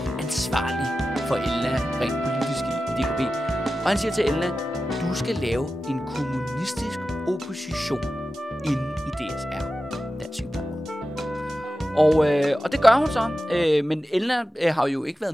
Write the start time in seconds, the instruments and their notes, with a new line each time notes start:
Already playing: string section A3 D#4 B4, tine electric piano B3 F#4 A4 D#5
0.06 fingered electric bass C2, muted clean electric guitar stroke, kick, closed hi-hat
0.21 clean electric guitar B3 F#4 A4 D#5, closed hi-hat
0.37 fingered electric bass B1, clean electric guitar B3 F#4 A4 D#5, kick, closed hi-hat
0.52 fingered electric bass E2, string section E3 D4 G4, horn section G3 B3 E4, tine electric piano B3 E4 G4 D5, clean electric guitar D4 G4 B4 E5, flugelhorn G5, kick, closed hi-hat
0.68 muted clean electric guitar stroke, closed hi-hat
0.84 muted clean electric guitar stroke, closed hi-hat
0.99 fingered electric bass D2, clean electric guitar D4 G4 B4 E5, kick, closed hi-hat
1.15 clean electric guitar D4 G4 B4 E5, flugelhorn E5, snare
1.30 closed hi-hat
1.46 muted clean electric guitar stroke, kick, closed hi-hat
1.61 fingered electric bass D2, clean electric guitar D4 G4 B4 F#5, closed hi-hat
1.77 flugelhorn D5, muted clean electric guitar stroke, kick, closed hi-hat
1.92 muted clean electric guitar stroke, closed hi-hat
2.07 tine electric piano B3 E4 G4 D5, flugelhorn E5, closed hi-hat
2.24 clean electric guitar D4 G4 B4 E5, closed hi-hat
2.39 muted clean electric guitar stroke, muted fingered electric bass stroke, snare
2.55 fingered electric bass C2, muted clean electric guitar stroke, closed hi-hat
2.71 clean electric guitar D4 G4 B4 E5, closed hi-hat
2.86 fingered electric bass A1, muted clean electric guitar stroke, closed hi-hat
3.02 fingered electric bass D2, string section D3 C4 E4 F#4, tine electric piano C4 E4 F#4 D5, clean electric guitar C4 F#4 A4 E5, horn section E4 F#4 A4, kick, closed hi-hat
3.18 muted clean electric guitar stroke, closed hi-hat
3.34 muted clean electric guitar stroke, muted fingered electric bass stroke, closed hi-hat
3.49 fingered electric bass A1, clean electric guitar C4 F#4 A4 E5, kick, closed hi-hat
3.63 clean electric guitar C4 F#4 A4 E5, snare
3.80 snare, closed hi-hat
3.96 muted clean electric guitar stroke, kick, closed hi-hat
4.11 clean electric guitar C4 F#4 A4 F#5, closed hi-hat
4.26 fingered electric bass C2, string section C3 D4 B4, tine electric piano C4 E4 B4 D5, horn section D4 E4 G4, muted clean electric guitar stroke, kick, closed hi-hat
4.42 muted clean electric guitar stroke, closed hi-hat
4.56 tine electric piano C4 E4 B4 D5, closed hi-hat
4.73 fingered electric bass D2, clean electric guitar D4 G4 B4 E5, closed hi-hat
4.89 fingered electric bass B1, string section A3 D#4, tine electric piano B3 F#4 A4 D#5, horn section B3 D#4 F#4, muted clean electric guitar stroke, snare
5.05 fingered electric bass C2, muted clean electric guitar stroke
5.20 clean electric guitar B3 F#4 A4 D#5, mid tom
5.35 fingered electric bass B1, clean electric guitar B3 F#4 A4 D#5, floor tom
5.52 fingered electric bass E2, tine electric piano B3 E4 F#4 D5, kick, closed hi-hat
5.59 tine electric piano G4
5.67 closed hi-hat
5.84 flugelhorn A4, closed hi-hat
6.00 fingered electric bass D2
6.14 flugelhorn B4, cross-stick, closed hi-hat
6.32 cross-stick
6.47 closed hi-hat
6.76 fingered electric bass F#2, flugelhorn B4, kick, closed hi-hat
7.08 fingered electric bass E2, tine electric piano B3 E4 G4 D5, kick, closed hi-hat
7.40 cross-stick, closed hi-hat
7.71 fingered electric bass A1, flugelhorn D5, kick, closed hi-hat
8.02 fingered electric bass D2, tine electric piano C4 E4 F#4 D5, kick, closed hi-hat
8.34 flugelhorn D5, closed hi-hat
8.51 fingered electric bass D2
8.60 flugelhorn C#5
8.66 flugelhorn D5, cross-stick, closed hi-hat
8.97 kick, closed hi-hat
9.13 flugelhorn E5, kick
9.27 fingered electric bass C2, tine electric piano C4 E4 B4 D5, closed hi-hat
9.59 tine electric piano C4 E4 B4 D5, kick, closed hi-hat
9.71 flugelhorn F#5
9.81 flugelhorn E5
9.90 fingered electric bass B1, tine electric piano A3 D#4 F#4 B4, flugelhorn D5, cross-stick, closed hi-hat
9.99 flugelhorn E5
10.23 closed hi-hat
10.39 fingered electric bass B1, kick
10.54 fingered electric bass E2, tine electric piano G3 D4 E4 B4, clean electric guitar D4 G4 B4 E5, kick, closed hi-hat
10.70 muted clean electric guitar stroke
10.86 flugelhorn A4, muted clean electric guitar stroke, closed hi-hat
11.01 fingered electric bass D2, clean electric guitar D4 G4 B4 E5
11.16 clean electric guitar D4 G4 B4 E5, flugelhorn B4, cross-stick, closed hi-hat
11.34 cross-stick
11.48 muted clean electric guitar stroke, closed hi-hat
11.64 clean electric guitar D4 G4 B4 F#5
11.79 fingered electric bass F#2, flugelhorn B4, muted clean electric guitar stroke, kick, closed hi-hat
11.97 muted clean electric guitar stroke
12.11 fingered electric bass E2, tine electric piano G3 D4 E4 G4, kick, closed hi-hat
12.28 clean electric guitar D4 G4 B4 E5
12.42 cross-stick, closed hi-hat
12.59 muted clean electric guitar stroke, closed hi-hat
12.74 fingered electric bass A1, clean electric guitar D4 G4 B4 E5, flugelhorn D5, kick, closed hi-hat
12.90 muted clean electric guitar stroke
13.06 fingered electric bass D2, tine electric piano F#3 D4 E4 C5, clean electric guitar C4 F#4 A4 E5, kick, closed hi-hat
13.21 muted clean electric guitar stroke, closed hi-hat
13.37 muted clean electric guitar stroke, closed hi-hat
13.53 fingered electric bass D2, clean electric guitar C4 F#4 A4 E5